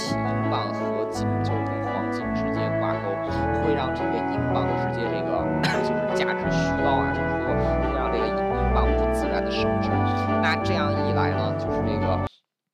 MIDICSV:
0, 0, Header, 1, 11, 480
1, 0, Start_track
1, 0, Tempo, 356295
1, 105, Time_signature, 3, 2, 24, 8
1, 5390, Tempo, 347625
1, 14990, Tempo, 357782
1, 16756, End_track
2, 0, Start_track
2, 0, Title_t, "Flute"
2, 0, Program_c, 0, 73
2, 0, Note_on_c, 0, 76, 61
2, 1176, Note_off_c, 0, 76, 0
2, 1543, Note_on_c, 0, 76, 60
2, 4414, Note_on_c, 0, 80, 58
2, 4434, Note_off_c, 0, 76, 0
2, 6961, Note_off_c, 0, 80, 0
2, 7304, Note_on_c, 0, 81, 68
2, 8778, Note_on_c, 0, 80, 72
2, 8799, Note_off_c, 0, 81, 0
2, 10198, Note_on_c, 0, 79, 67
2, 10219, Note_off_c, 0, 80, 0
2, 13080, Note_off_c, 0, 79, 0
2, 13086, Note_on_c, 0, 79, 75
2, 15566, Note_off_c, 0, 79, 0
2, 15944, Note_on_c, 0, 78, 62
2, 16756, Note_off_c, 0, 78, 0
2, 16756, End_track
3, 0, Start_track
3, 0, Title_t, "Oboe"
3, 0, Program_c, 1, 68
3, 0, Note_on_c, 1, 73, 49
3, 1487, Note_off_c, 1, 73, 0
3, 1555, Note_on_c, 1, 74, 56
3, 2971, Note_on_c, 1, 73, 52
3, 2991, Note_off_c, 1, 74, 0
3, 4412, Note_off_c, 1, 73, 0
3, 4420, Note_on_c, 1, 71, 60
3, 6913, Note_off_c, 1, 71, 0
3, 7299, Note_on_c, 1, 71, 68
3, 10195, Note_on_c, 1, 74, 62
3, 10215, Note_off_c, 1, 71, 0
3, 13078, Note_off_c, 1, 74, 0
3, 13084, Note_on_c, 1, 74, 65
3, 15565, Note_off_c, 1, 74, 0
3, 15953, Note_on_c, 1, 74, 66
3, 16756, Note_off_c, 1, 74, 0
3, 16756, End_track
4, 0, Start_track
4, 0, Title_t, "Violin section"
4, 0, Program_c, 2, 48
4, 593, Note_on_c, 2, 73, 47
4, 701, Note_off_c, 2, 73, 0
4, 1068, Note_on_c, 2, 73, 47
4, 1176, Note_off_c, 2, 73, 0
4, 2014, Note_on_c, 2, 74, 45
4, 2122, Note_off_c, 2, 74, 0
4, 2518, Note_on_c, 2, 74, 51
4, 2625, Note_off_c, 2, 74, 0
4, 3452, Note_on_c, 2, 73, 52
4, 3560, Note_off_c, 2, 73, 0
4, 3935, Note_on_c, 2, 73, 57
4, 4043, Note_off_c, 2, 73, 0
4, 4880, Note_on_c, 2, 71, 51
4, 4988, Note_off_c, 2, 71, 0
4, 5380, Note_on_c, 2, 71, 55
4, 5491, Note_off_c, 2, 71, 0
4, 6309, Note_on_c, 2, 71, 54
4, 6420, Note_off_c, 2, 71, 0
4, 6817, Note_on_c, 2, 71, 56
4, 6928, Note_off_c, 2, 71, 0
4, 7775, Note_on_c, 2, 71, 57
4, 7885, Note_off_c, 2, 71, 0
4, 8278, Note_on_c, 2, 71, 63
4, 8388, Note_off_c, 2, 71, 0
4, 9211, Note_on_c, 2, 71, 65
4, 9322, Note_off_c, 2, 71, 0
4, 9706, Note_on_c, 2, 71, 62
4, 9816, Note_off_c, 2, 71, 0
4, 10642, Note_on_c, 2, 74, 56
4, 10752, Note_off_c, 2, 74, 0
4, 11137, Note_on_c, 2, 74, 69
4, 11247, Note_off_c, 2, 74, 0
4, 12096, Note_on_c, 2, 74, 62
4, 12206, Note_off_c, 2, 74, 0
4, 12596, Note_on_c, 2, 74, 57
4, 12707, Note_off_c, 2, 74, 0
4, 13535, Note_on_c, 2, 74, 61
4, 13646, Note_off_c, 2, 74, 0
4, 14038, Note_on_c, 2, 74, 58
4, 14149, Note_off_c, 2, 74, 0
4, 14985, Note_on_c, 2, 74, 61
4, 15093, Note_off_c, 2, 74, 0
4, 15473, Note_on_c, 2, 74, 57
4, 15580, Note_off_c, 2, 74, 0
4, 16394, Note_on_c, 2, 74, 53
4, 16502, Note_off_c, 2, 74, 0
4, 16756, End_track
5, 0, Start_track
5, 0, Title_t, "Violin section"
5, 0, Program_c, 3, 48
5, 589, Note_on_c, 3, 64, 50
5, 697, Note_off_c, 3, 64, 0
5, 1076, Note_on_c, 3, 64, 45
5, 1184, Note_off_c, 3, 64, 0
5, 2030, Note_on_c, 3, 64, 46
5, 2137, Note_off_c, 3, 64, 0
5, 2519, Note_on_c, 3, 64, 43
5, 2627, Note_off_c, 3, 64, 0
5, 3450, Note_on_c, 3, 69, 50
5, 3557, Note_off_c, 3, 69, 0
5, 3937, Note_on_c, 3, 69, 46
5, 4044, Note_off_c, 3, 69, 0
5, 4879, Note_on_c, 3, 68, 49
5, 4987, Note_off_c, 3, 68, 0
5, 5379, Note_on_c, 3, 68, 49
5, 5489, Note_off_c, 3, 68, 0
5, 6325, Note_on_c, 3, 68, 55
5, 6436, Note_off_c, 3, 68, 0
5, 6825, Note_on_c, 3, 68, 50
5, 6935, Note_off_c, 3, 68, 0
5, 7781, Note_on_c, 3, 69, 61
5, 7891, Note_off_c, 3, 69, 0
5, 8282, Note_on_c, 3, 69, 59
5, 8392, Note_off_c, 3, 69, 0
5, 9230, Note_on_c, 3, 68, 59
5, 9341, Note_off_c, 3, 68, 0
5, 9726, Note_on_c, 3, 68, 52
5, 9836, Note_off_c, 3, 68, 0
5, 10672, Note_on_c, 3, 67, 60
5, 10783, Note_off_c, 3, 67, 0
5, 11158, Note_on_c, 3, 67, 54
5, 11268, Note_off_c, 3, 67, 0
5, 12103, Note_on_c, 3, 67, 62
5, 12214, Note_off_c, 3, 67, 0
5, 12619, Note_on_c, 3, 67, 53
5, 12729, Note_off_c, 3, 67, 0
5, 13564, Note_on_c, 3, 67, 53
5, 13674, Note_off_c, 3, 67, 0
5, 14055, Note_on_c, 3, 67, 54
5, 14166, Note_off_c, 3, 67, 0
5, 15001, Note_on_c, 3, 67, 54
5, 15108, Note_off_c, 3, 67, 0
5, 15499, Note_on_c, 3, 67, 53
5, 15606, Note_off_c, 3, 67, 0
5, 16410, Note_on_c, 3, 69, 50
5, 16517, Note_off_c, 3, 69, 0
5, 16756, End_track
6, 0, Start_track
6, 0, Title_t, "Viola section"
6, 0, Program_c, 4, 48
6, 595, Note_on_c, 4, 61, 46
6, 703, Note_off_c, 4, 61, 0
6, 1079, Note_on_c, 4, 61, 47
6, 1187, Note_off_c, 4, 61, 0
6, 2036, Note_on_c, 4, 64, 54
6, 2144, Note_off_c, 4, 64, 0
6, 2519, Note_on_c, 4, 64, 45
6, 2626, Note_off_c, 4, 64, 0
6, 3442, Note_on_c, 4, 64, 53
6, 3549, Note_off_c, 4, 64, 0
6, 3945, Note_on_c, 4, 64, 58
6, 4053, Note_off_c, 4, 64, 0
6, 4889, Note_on_c, 4, 64, 49
6, 4997, Note_off_c, 4, 64, 0
6, 5400, Note_on_c, 4, 64, 51
6, 5510, Note_off_c, 4, 64, 0
6, 6334, Note_on_c, 4, 64, 59
6, 6444, Note_off_c, 4, 64, 0
6, 6824, Note_on_c, 4, 64, 59
6, 6935, Note_off_c, 4, 64, 0
6, 7788, Note_on_c, 4, 66, 59
6, 7898, Note_off_c, 4, 66, 0
6, 8297, Note_on_c, 4, 66, 64
6, 8408, Note_off_c, 4, 66, 0
6, 9245, Note_on_c, 4, 64, 56
6, 9355, Note_off_c, 4, 64, 0
6, 9737, Note_on_c, 4, 64, 59
6, 9848, Note_off_c, 4, 64, 0
6, 10675, Note_on_c, 4, 62, 62
6, 10786, Note_off_c, 4, 62, 0
6, 11165, Note_on_c, 4, 62, 62
6, 11276, Note_off_c, 4, 62, 0
6, 12105, Note_on_c, 4, 62, 64
6, 12215, Note_off_c, 4, 62, 0
6, 12605, Note_on_c, 4, 62, 58
6, 12715, Note_off_c, 4, 62, 0
6, 13561, Note_on_c, 4, 62, 59
6, 13671, Note_off_c, 4, 62, 0
6, 14070, Note_on_c, 4, 62, 58
6, 14181, Note_off_c, 4, 62, 0
6, 15006, Note_on_c, 4, 62, 58
6, 15113, Note_off_c, 4, 62, 0
6, 15505, Note_on_c, 4, 62, 57
6, 15612, Note_off_c, 4, 62, 0
6, 16428, Note_on_c, 4, 62, 54
6, 16535, Note_off_c, 4, 62, 0
6, 16756, End_track
7, 0, Start_track
7, 0, Title_t, "Clarinet"
7, 0, Program_c, 5, 71
7, 101, Note_on_c, 5, 64, 56
7, 1076, Note_off_c, 5, 64, 0
7, 1082, Note_on_c, 5, 66, 57
7, 1535, Note_on_c, 5, 64, 67
7, 1555, Note_off_c, 5, 66, 0
7, 2014, Note_off_c, 5, 64, 0
7, 2021, Note_on_c, 5, 64, 57
7, 2980, Note_on_c, 5, 61, 66
7, 3001, Note_off_c, 5, 64, 0
7, 3442, Note_on_c, 5, 64, 64
7, 3462, Note_off_c, 5, 61, 0
7, 4413, Note_off_c, 5, 64, 0
7, 4421, Note_on_c, 5, 64, 66
7, 4876, Note_on_c, 5, 59, 57
7, 4896, Note_off_c, 5, 64, 0
7, 5387, Note_on_c, 5, 61, 68
7, 5408, Note_off_c, 5, 59, 0
7, 6323, Note_on_c, 5, 59, 59
7, 6344, Note_off_c, 5, 61, 0
7, 7276, Note_off_c, 5, 59, 0
7, 7284, Note_on_c, 5, 63, 75
7, 7766, Note_off_c, 5, 63, 0
7, 7782, Note_on_c, 5, 59, 64
7, 8419, Note_off_c, 5, 59, 0
7, 8762, Note_on_c, 5, 61, 80
7, 9669, Note_off_c, 5, 61, 0
7, 9707, Note_on_c, 5, 59, 59
7, 10161, Note_off_c, 5, 59, 0
7, 10170, Note_on_c, 5, 62, 75
7, 10643, Note_off_c, 5, 62, 0
7, 10653, Note_on_c, 5, 67, 76
7, 12082, Note_on_c, 5, 64, 84
7, 12103, Note_off_c, 5, 67, 0
7, 13565, Note_on_c, 5, 62, 65
7, 13586, Note_off_c, 5, 64, 0
7, 14034, Note_off_c, 5, 62, 0
7, 14042, Note_on_c, 5, 62, 66
7, 14502, Note_off_c, 5, 62, 0
7, 14513, Note_on_c, 5, 64, 73
7, 14991, Note_on_c, 5, 62, 63
7, 15011, Note_off_c, 5, 64, 0
7, 15493, Note_on_c, 5, 59, 66
7, 15513, Note_off_c, 5, 62, 0
7, 15956, Note_on_c, 5, 62, 77
7, 15976, Note_off_c, 5, 59, 0
7, 16756, Note_off_c, 5, 62, 0
7, 16756, End_track
8, 0, Start_track
8, 0, Title_t, "Bassoon"
8, 0, Program_c, 6, 70
8, 99, Note_on_c, 6, 61, 76
8, 322, Note_off_c, 6, 61, 0
8, 330, Note_on_c, 6, 59, 66
8, 564, Note_on_c, 6, 57, 72
8, 585, Note_off_c, 6, 59, 0
8, 828, Note_on_c, 6, 56, 65
8, 848, Note_off_c, 6, 57, 0
8, 1070, Note_on_c, 6, 57, 69
8, 1091, Note_off_c, 6, 56, 0
8, 1539, Note_off_c, 6, 57, 0
8, 1545, Note_on_c, 6, 59, 73
8, 2017, Note_on_c, 6, 61, 74
8, 2037, Note_off_c, 6, 59, 0
8, 2496, Note_on_c, 6, 59, 73
8, 2516, Note_off_c, 6, 61, 0
8, 2966, Note_off_c, 6, 59, 0
8, 2971, Note_on_c, 6, 57, 69
8, 3433, Note_off_c, 6, 57, 0
8, 3441, Note_on_c, 6, 52, 75
8, 3915, Note_off_c, 6, 52, 0
8, 3923, Note_on_c, 6, 52, 70
8, 4397, Note_off_c, 6, 52, 0
8, 4403, Note_on_c, 6, 49, 86
8, 4645, Note_on_c, 6, 50, 69
8, 4666, Note_off_c, 6, 49, 0
8, 5127, Note_on_c, 6, 52, 75
8, 5148, Note_off_c, 6, 50, 0
8, 5374, Note_off_c, 6, 52, 0
8, 5382, Note_on_c, 6, 54, 79
8, 5846, Note_off_c, 6, 54, 0
8, 5864, Note_on_c, 6, 56, 90
8, 6089, Note_on_c, 6, 54, 83
8, 6110, Note_off_c, 6, 56, 0
8, 6576, Note_off_c, 6, 54, 0
8, 6831, Note_on_c, 6, 52, 78
8, 7280, Note_on_c, 6, 54, 91
8, 7300, Note_off_c, 6, 52, 0
8, 7773, Note_off_c, 6, 54, 0
8, 7783, Note_on_c, 6, 56, 86
8, 8287, Note_on_c, 6, 54, 89
8, 8307, Note_off_c, 6, 56, 0
8, 8757, Note_on_c, 6, 52, 92
8, 8778, Note_off_c, 6, 54, 0
8, 9217, Note_off_c, 6, 52, 0
8, 9225, Note_on_c, 6, 49, 75
8, 9723, Note_on_c, 6, 52, 89
8, 9744, Note_off_c, 6, 49, 0
8, 10200, Note_on_c, 6, 50, 96
8, 10220, Note_off_c, 6, 52, 0
8, 10414, Note_off_c, 6, 50, 0
8, 10422, Note_on_c, 6, 52, 84
8, 10928, Note_on_c, 6, 54, 83
8, 10949, Note_off_c, 6, 52, 0
8, 11152, Note_off_c, 6, 54, 0
8, 11160, Note_on_c, 6, 55, 86
8, 11615, Note_on_c, 6, 59, 95
8, 11636, Note_off_c, 6, 55, 0
8, 11877, Note_on_c, 6, 57, 98
8, 11898, Note_off_c, 6, 59, 0
8, 12603, Note_on_c, 6, 55, 84
8, 12624, Note_off_c, 6, 57, 0
8, 13063, Note_off_c, 6, 55, 0
8, 13072, Note_on_c, 6, 57, 87
8, 13465, Note_on_c, 6, 61, 63
8, 13486, Note_off_c, 6, 57, 0
8, 13560, Note_on_c, 6, 59, 88
8, 13581, Note_off_c, 6, 61, 0
8, 14043, Note_off_c, 6, 59, 0
8, 14052, Note_on_c, 6, 57, 81
8, 14506, Note_on_c, 6, 55, 82
8, 14527, Note_off_c, 6, 57, 0
8, 14989, Note_on_c, 6, 50, 76
8, 15009, Note_off_c, 6, 55, 0
8, 15480, Note_on_c, 6, 52, 85
8, 15500, Note_off_c, 6, 50, 0
8, 15945, Note_on_c, 6, 50, 73
8, 15965, Note_off_c, 6, 52, 0
8, 16161, Note_on_c, 6, 54, 79
8, 16181, Note_off_c, 6, 50, 0
8, 16657, Note_on_c, 6, 55, 74
8, 16678, Note_off_c, 6, 54, 0
8, 16756, Note_off_c, 6, 55, 0
8, 16756, End_track
9, 0, Start_track
9, 0, Title_t, "French horn section"
9, 0, Program_c, 7, 60
9, 83, Note_on_c, 7, 61, 63
9, 316, Note_on_c, 7, 59, 55
9, 326, Note_off_c, 7, 61, 0
9, 549, Note_on_c, 7, 57, 59
9, 567, Note_off_c, 7, 59, 0
9, 816, Note_off_c, 7, 57, 0
9, 830, Note_on_c, 7, 56, 57
9, 1076, Note_off_c, 7, 56, 0
9, 1076, Note_on_c, 7, 57, 62
9, 1525, Note_on_c, 7, 59, 64
9, 1542, Note_off_c, 7, 57, 0
9, 2009, Note_off_c, 7, 59, 0
9, 2026, Note_on_c, 7, 61, 71
9, 2501, Note_on_c, 7, 59, 69
9, 2512, Note_off_c, 7, 61, 0
9, 2959, Note_off_c, 7, 59, 0
9, 2986, Note_on_c, 7, 57, 65
9, 3452, Note_on_c, 7, 52, 65
9, 3454, Note_off_c, 7, 57, 0
9, 3916, Note_off_c, 7, 52, 0
9, 3933, Note_on_c, 7, 52, 72
9, 4402, Note_off_c, 7, 52, 0
9, 4413, Note_on_c, 7, 49, 65
9, 4636, Note_on_c, 7, 50, 53
9, 4646, Note_off_c, 7, 49, 0
9, 5138, Note_off_c, 7, 50, 0
9, 5147, Note_on_c, 7, 52, 62
9, 5387, Note_on_c, 7, 54, 71
9, 5392, Note_off_c, 7, 52, 0
9, 5838, Note_on_c, 7, 56, 74
9, 5859, Note_off_c, 7, 54, 0
9, 6073, Note_off_c, 7, 56, 0
9, 6075, Note_on_c, 7, 54, 74
9, 6832, Note_off_c, 7, 54, 0
9, 6843, Note_on_c, 7, 52, 76
9, 7299, Note_on_c, 7, 54, 69
9, 7309, Note_off_c, 7, 52, 0
9, 7763, Note_on_c, 7, 56, 78
9, 7783, Note_off_c, 7, 54, 0
9, 8253, Note_on_c, 7, 54, 82
9, 8276, Note_off_c, 7, 56, 0
9, 8739, Note_on_c, 7, 52, 79
9, 8740, Note_off_c, 7, 54, 0
9, 9199, Note_on_c, 7, 49, 76
9, 9209, Note_off_c, 7, 52, 0
9, 9702, Note_on_c, 7, 52, 74
9, 9707, Note_off_c, 7, 49, 0
9, 10158, Note_on_c, 7, 50, 77
9, 10170, Note_off_c, 7, 52, 0
9, 10399, Note_off_c, 7, 50, 0
9, 10405, Note_on_c, 7, 52, 64
9, 10893, Note_off_c, 7, 52, 0
9, 10912, Note_on_c, 7, 54, 76
9, 11144, Note_on_c, 7, 55, 88
9, 11154, Note_off_c, 7, 54, 0
9, 11613, Note_on_c, 7, 59, 83
9, 11618, Note_off_c, 7, 55, 0
9, 11826, Note_on_c, 7, 57, 71
9, 11851, Note_off_c, 7, 59, 0
9, 12571, Note_on_c, 7, 55, 86
9, 12590, Note_off_c, 7, 57, 0
9, 13058, Note_off_c, 7, 55, 0
9, 13062, Note_on_c, 7, 57, 74
9, 13533, Note_off_c, 7, 57, 0
9, 13554, Note_on_c, 7, 59, 83
9, 14037, Note_off_c, 7, 59, 0
9, 14047, Note_on_c, 7, 57, 75
9, 14505, Note_off_c, 7, 57, 0
9, 14507, Note_on_c, 7, 55, 66
9, 14987, Note_off_c, 7, 55, 0
9, 14997, Note_on_c, 7, 50, 68
9, 15482, Note_off_c, 7, 50, 0
9, 15489, Note_on_c, 7, 52, 72
9, 15942, Note_off_c, 7, 52, 0
9, 15950, Note_on_c, 7, 50, 60
9, 16052, Note_off_c, 7, 50, 0
9, 16184, Note_on_c, 7, 54, 60
9, 16662, Note_off_c, 7, 54, 0
9, 16665, Note_on_c, 7, 55, 58
9, 16756, Note_off_c, 7, 55, 0
9, 16756, End_track
10, 0, Start_track
10, 0, Title_t, "Cello section"
10, 0, Program_c, 8, 48
10, 109, Note_on_c, 8, 45, 52
10, 502, Note_off_c, 8, 45, 0
10, 1541, Note_on_c, 8, 44, 53
10, 1933, Note_off_c, 8, 44, 0
10, 2971, Note_on_c, 8, 45, 51
10, 3363, Note_off_c, 8, 45, 0
10, 4414, Note_on_c, 8, 40, 52
10, 4808, Note_off_c, 8, 40, 0
10, 5861, Note_on_c, 8, 40, 62
10, 6251, Note_off_c, 8, 40, 0
10, 7300, Note_on_c, 8, 39, 66
10, 7699, Note_off_c, 8, 39, 0
10, 8750, Note_on_c, 8, 40, 69
10, 9142, Note_off_c, 8, 40, 0
10, 10187, Note_on_c, 8, 47, 65
10, 10578, Note_off_c, 8, 47, 0
10, 11634, Note_on_c, 8, 47, 60
10, 12025, Note_off_c, 8, 47, 0
10, 13084, Note_on_c, 8, 43, 61
10, 13471, Note_off_c, 8, 43, 0
10, 14520, Note_on_c, 8, 43, 61
10, 14909, Note_off_c, 8, 43, 0
10, 15954, Note_on_c, 8, 42, 66
10, 16339, Note_off_c, 8, 42, 0
10, 16756, End_track
11, 0, Start_track
11, 0, Title_t, "Double bass section"
11, 0, Program_c, 10, 48
11, 110, Note_on_c, 10, 33, 56
11, 503, Note_off_c, 10, 33, 0
11, 1543, Note_on_c, 10, 32, 66
11, 1934, Note_off_c, 10, 32, 0
11, 2984, Note_on_c, 10, 33, 58
11, 3370, Note_off_c, 10, 33, 0
11, 4409, Note_on_c, 10, 28, 60
11, 4805, Note_off_c, 10, 28, 0
11, 5843, Note_on_c, 10, 28, 68
11, 6242, Note_off_c, 10, 28, 0
11, 7282, Note_on_c, 10, 39, 69
11, 7690, Note_off_c, 10, 39, 0
11, 8744, Note_on_c, 10, 28, 68
11, 9139, Note_off_c, 10, 28, 0
11, 10181, Note_on_c, 10, 35, 75
11, 10575, Note_off_c, 10, 35, 0
11, 11624, Note_on_c, 10, 35, 71
11, 12020, Note_off_c, 10, 35, 0
11, 13084, Note_on_c, 10, 31, 73
11, 13471, Note_off_c, 10, 31, 0
11, 14513, Note_on_c, 10, 31, 74
11, 14906, Note_off_c, 10, 31, 0
11, 15938, Note_on_c, 10, 30, 69
11, 16330, Note_off_c, 10, 30, 0
11, 16756, End_track
0, 0, End_of_file